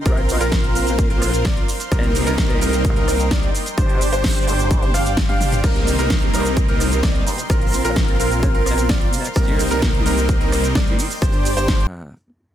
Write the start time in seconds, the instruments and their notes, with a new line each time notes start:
Already playing: analog synth pad A#4 C6
0.06 detuned saw bass A#1, supersaw synth C4 F4 A#4, grand piano A#4, analog synth pad C5 F5, kick, cross-stick, closed hi-hat, cabasa
0.17 closed hi-hat
0.29 open hi-hat, cabasa
0.41 detuned saw bass A#1, supersaw synth C4 F4 A#4, grand piano A#4, closed hi-hat, cabasa
0.52 kick, snare, closed hi-hat, cabasa
0.64 closed hi-hat
0.75 detuned saw bass A#1, supersaw synth C4 F4 A#4, grand piano A#4, open hi-hat, cabasa
0.87 closed hi-hat, cabasa
0.99 kick, closed hi-hat, cabasa
1.10 detuned saw bass A#1, supersaw synth C4 F4 A#4, grand piano A#4, closed hi-hat
1.22 cross-stick, open hi-hat, cabasa
1.33 closed hi-hat, cabasa
1.45 detuned saw bass A#1, grand piano D5, supersaw synth D5, kick, snare, closed hi-hat, cabasa
1.57 closed hi-hat
1.68 open hi-hat, cabasa
1.80 closed hi-hat, cabasa
1.92 detuned saw bass C2, supersaw synth G3 A#3 C4 D#4 A#4, analog synth pad A#4 D#5 G5, grand piano A#4, kick, cross-stick, closed hi-hat, cabasa
2.03 closed hi-hat
2.15 open hi-hat, cabasa
2.26 detuned saw bass C2, supersaw synth G3 A#3 C4 D#4 A#4, grand piano A#4, closed hi-hat, cabasa
2.38 kick, snare, closed hi-hat, cabasa
2.50 closed hi-hat
2.61 detuned saw bass C2, supersaw synth G3 A#3 C4 D#4 A#4, grand piano A#4, open hi-hat, cabasa
2.73 closed hi-hat, cabasa
2.85 kick, closed hi-hat, cabasa
2.96 detuned saw bass C2, supersaw synth G3 A#3 C4 D#4 A#4, grand piano A#4, closed hi-hat
3.08 cross-stick, open hi-hat, cabasa
3.20 closed hi-hat, cabasa
3.31 grand piano D5, kick, snare, closed hi-hat, cabasa
3.43 closed hi-hat
3.55 open hi-hat, cabasa
3.66 closed hi-hat, cabasa
3.78 detuned saw bass G1, supersaw synth D4 G4 C5, analog synth pad C5 D5 D6, grand piano C5, kick, cross-stick, closed hi-hat, cabasa
3.89 closed hi-hat
4.01 open hi-hat, cabasa
4.13 detuned saw bass G1, supersaw synth D4 G4 C5, grand piano C5, closed hi-hat, cabasa
4.24 kick, snare, closed hi-hat, cabasa
4.36 closed hi-hat
4.47 detuned saw bass G1, supersaw synth D4 G4 C5, grand piano C5, open hi-hat, cabasa
4.59 closed hi-hat, cabasa
4.71 kick, closed hi-hat, cabasa
4.82 detuned saw bass G1, supersaw synth D4 G4 C5, grand piano C5, closed hi-hat
4.94 detuned saw bass G1, supersaw synth D4 G4 F5, grand piano F5, cross-stick, open hi-hat, cabasa
5.06 closed hi-hat, cabasa
5.17 kick, snare, closed hi-hat, high tom, cabasa
5.29 detuned saw bass G1, supersaw synth D4 G4 F5, grand piano F5, closed hi-hat, high tom
5.41 open hi-hat, mid tom, cabasa
5.52 closed hi-hat, mid tom, cabasa
5.64 supersaw synth G3 A#3 C4 D#4 A#4, analog synth pad A#4 D#5 C6, grand piano A#4, kick, cross-stick, closed hi-hat, crash, cabasa
5.76 closed hi-hat
5.87 open hi-hat, cabasa
5.99 detuned saw bass C2, supersaw synth G3 A#3 C4 D#4 A#4, grand piano A#4, closed hi-hat, cabasa
6.10 kick, snare, closed hi-hat, cabasa
6.22 closed hi-hat
6.33 detuned saw bass C2, supersaw synth G3 A#3 C4 D#4 A#4, grand piano A#4, open hi-hat, cabasa
6.45 closed hi-hat, cabasa
6.57 kick, closed hi-hat, cabasa
6.68 detuned saw bass C2, supersaw synth G3 A#3 C4 D#4 A#4, grand piano A#4, closed hi-hat
6.80 cross-stick, open hi-hat, cabasa
6.92 closed hi-hat, cabasa
7.03 grand piano D5, kick, snare, closed hi-hat, cabasa
7.15 closed hi-hat
7.27 open hi-hat, cabasa
7.38 closed hi-hat, cabasa
7.50 detuned saw bass A#1, supersaw synth C4 F4 A#4, grand piano A#4, analog synth pad A#4 C5 F5, kick, cross-stick, closed hi-hat, cabasa
7.61 closed hi-hat
7.73 open hi-hat, cabasa
7.85 detuned saw bass A#1, supersaw synth C4 F4 A#4, grand piano A#4, closed hi-hat, cabasa
7.96 kick, snare, closed hi-hat, cabasa
8.08 closed hi-hat
8.20 detuned saw bass A#1, supersaw synth C4 F4 A#4, grand piano A#4, open hi-hat, cabasa
8.31 closed hi-hat, cabasa
8.43 kick, closed hi-hat, cabasa
8.55 detuned saw bass A#1, supersaw synth C4 F4 A#4, grand piano A#4, closed hi-hat
8.66 cross-stick, open hi-hat, cabasa
8.78 closed hi-hat, cabasa
8.89 supersaw synth C4 F4, grand piano D5, kick, snare, closed hi-hat, cabasa
9.01 closed hi-hat
9.13 open hi-hat, cabasa
9.24 closed hi-hat, cabasa
9.36 detuned saw bass C2, supersaw synth G3 A#3 C4 D#4 A#4, grand piano A#4, analog synth pad D#5 G5 C6, kick, cross-stick, closed hi-hat, cabasa
9.48 closed hi-hat
9.59 open hi-hat, cabasa
9.71 detuned saw bass C2, supersaw synth G3 A#3 C4 D#4 A#4, grand piano A#4, closed hi-hat, cabasa
9.82 kick, snare, closed hi-hat, cabasa
9.94 closed hi-hat
10.06 detuned saw bass C2, supersaw synth G3 A#3 C4 D#4 A#4, grand piano A#4, open hi-hat, cabasa
10.17 closed hi-hat, cabasa
10.29 kick, closed hi-hat, cabasa
10.41 detuned saw bass C2, supersaw synth G3 A#3 C4 D#4 A#4, grand piano A#4, closed hi-hat
10.52 cross-stick, open hi-hat, cabasa
10.64 closed hi-hat, cabasa
10.75 supersaw synth G3 A#3 D#4 D5, grand piano D5, kick, snare, closed hi-hat, cabasa
10.87 closed hi-hat
10.99 open hi-hat, cabasa
11.10 closed hi-hat, cabasa
11.22 detuned saw bass G1, supersaw synth D4 G4 C5, analog synth pad C5 D5 G5 D6, grand piano C5, kick, cross-stick, closed hi-hat, cabasa
11.34 closed hi-hat
11.45 open hi-hat, cabasa
11.57 detuned saw bass G1, supersaw synth D4 G4 C5, grand piano C5, closed hi-hat, cabasa
11.68 kick, snare, closed hi-hat, cabasa
11.80 closed hi-hat